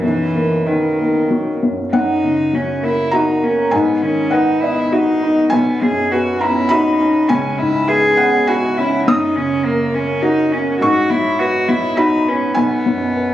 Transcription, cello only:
0.01 E3
0.66 D#3
1.93 D#4
2.55 C#4
2.84 E4
3.14 D#4
3.44 C#4
3.73 B3
4.02 C#4
4.33 D#4
4.60 E4
4.92 D#4
5.52 B3
5.82 G#4
6.12 F#4
6.42 E4
6.71 D#4
7.29 C#4
7.58 E4
7.88 G#4
8.48 F#4
8.77 E4
9.07 D#4
9.36 C#4
9.65 A#3
9.94 C#4
10.22 D#4
10.52 C#4
10.80 F#4
11.10 E4
11.39 F#4
11.68 E4
11.97 D#4
12.29 C#4
12.57 B3

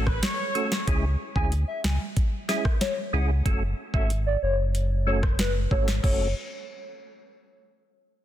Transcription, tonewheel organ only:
0.55 A3 C#4 F#4 A4
0.87 G#3 C#4 E4 G#4
1.36 G#3 C#4 E4 G#4
2.49 G#3 C#4 E4 G#4
3.13 G#3 C#4 E4 G#4
3.46 A3 C#4 F#4 A4
3.94 A3 C#4 F#4 A4
5.07 A3 C#4 F#4 A4
5.71 A3 C#4 F#4 A4
6.03 A3 C#4 F#4 A4

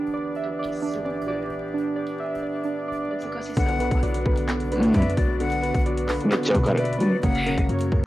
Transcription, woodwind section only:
Already playing: E3 B3 D4 G4
3.57 F#4
7.23 F#3 A#4 C#5

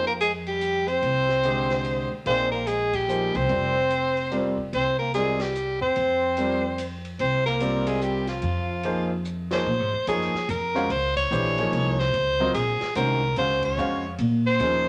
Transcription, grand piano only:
1.45 D3 G#3 G4 C5 D#5
2.26 A#3 D#4 G#4 D5 F5
3.09 F3 A#3 D#4 G#4 C5
3.49 G3 C4 F4 A#4 D5
4.31 G3 C4 F4 A#4 D5
5.14 G3 C4 F4 A#4 D5
6.38 G3 C4 F4 A#4 D5
7.61 G3 C4 F4 A#4 D5
8.84 F3 A#3 D#4 G#4 C5
9.52 F3 A#3 D#4 G#4 C#5
10.08 F3 A#3 D#4 G#4 C#5
10.75 G#3 C#4 F#4 C5 F5
11.31 E3 A3 D4 G4 C5
11.58 F3 A#3 D#4 G#4 C#5
12.40 F#3 C4 F4 A#4 D#5
12.96 D#3 G#3 C#4 F#4 C5
13.38 G#3 C#4 F#4 C5 F5
13.78 G#3 C#4 F#4 C5 F5
14.60 F3 A#3 C#4 D#4 G#4

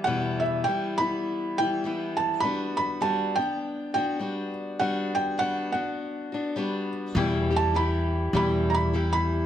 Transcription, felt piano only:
0.04 F#5
0.40 E5
0.64 G5
0.98 B5
1.58 G5
2.17 A5
2.40 B5
2.77 B5
3.02 A5
3.35 G5
3.94 G5
4.79 F#5
5.15 G5
5.39 F#5
5.72 F#5
7.56 A5
7.76 B5
8.36 B5
8.70 A#5
8.74 B5
9.13 B5

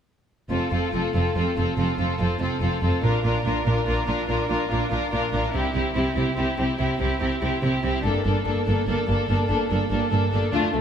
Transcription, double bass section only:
0.51 F1
0.72 F1
0.94 F1
1.15 F1
1.36 F1
1.57 F1
1.78 F1
1.99 F1
2.20 F1
2.41 F1
2.61 F1
2.83 F1
3.03 A#1
3.25 A#1
3.45 A#1
3.67 A#1
3.88 A#1
4.09 A#1
4.29 A#1
4.50 A#1
4.71 A#1
4.92 A#1
5.13 A#1
5.33 A#1
5.55 C2
5.76 C2
5.96 C2
6.16 C2
6.38 C2
6.59 C2
6.80 C2
7.00 C2
7.22 C2
7.43 C2
7.64 C2
7.84 C2
8.05 G1
8.26 G1
8.47 G1
8.68 G1
8.89 G1
9.10 G1
9.29 G1
9.50 G1
9.71 G1
9.92 G1
10.13 G1
10.34 G1
10.55 D2
10.76 D2

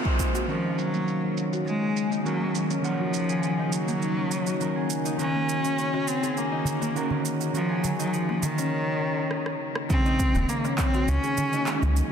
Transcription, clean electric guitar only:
Already playing: C4 F4 A#4
0.47 D#3 C#4 F#4 A#4
2.25 D#3 C#4 F#4 A#4
2.82 D#3 C#4 A#4 F#5
4.60 D#3 C#4 F#4 A#4
5.17 D#3 C#4 F#4
5.21 A#4
6.95 D#3 C#4 F#4 A#4
7.53 D#3 C#4 F#4 A#4
9.89 C#3 D#3 G#3
11.66 D#3 G#3 C#4

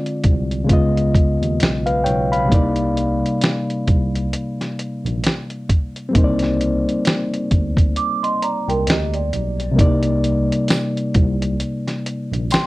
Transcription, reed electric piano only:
Already playing: D3 G#3 C4 F4 D5
0.64 C#3 G#3
0.69 B3 F4
0.73 D#5
1.86 B4 F5
2.04 C#5 G5
2.32 F5 B5
2.45 C3 G3
2.50 A#3 D#4
2.54 D5
6.09 G3 C4
6.13 A#3 D#4
6.17 C5
6.24 D5
9.71 C3 G3
9.76 A#3 D#4
9.81 D5
12.52 G5 C6

